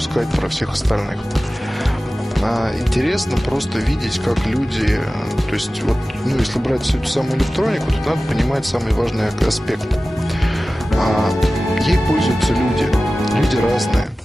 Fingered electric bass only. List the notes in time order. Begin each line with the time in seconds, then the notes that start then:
0.10 D#3
0.35 D#3
0.60 F#1
0.85 G#1
1.11 G#2
1.24 G#2
1.36 G#1
1.61 G#2
1.86 G#1
2.12 G#2
2.36 G#2
2.62 E1
2.87 F#1
3.13 F#2
3.25 F#2
3.37 F#1
3.63 F#2
3.87 F#1
4.14 F#2
4.38 F#2
4.63 F#1
4.88 G#1
5.14 G#2
5.26 G#2
5.38 G#1
5.64 G#2
5.88 G#1
6.14 G#2
6.40 G#2
6.64 C#2
6.90 D#2
7.14 D#3
7.27 D#3
7.40 D#2
7.65 D#3
7.90 D#2
8.15 D#3
8.41 D#3
8.65 F#1
8.91 G#1
9.16 G#2
9.28 G#2
9.41 G#1
9.66 G#2
9.91 E1
10.17 E2
10.43 E2
10.68 E1
10.93 F#1
11.18 F#2
11.43 F#1
11.68 F#2
11.93 F#1
12.19 F#2
12.44 E1
12.68 F#1
12.94 G#1
13.19 G#2
13.44 G#1
13.69 G#2
13.94 G#1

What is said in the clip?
сказать про всех остальных. А интересно просто видеть, как люди, то есть вот, ну, если брать всю эту самую электронику, тут надо понимать самый важный аспект. А, ей пользуются люди. Люди разные.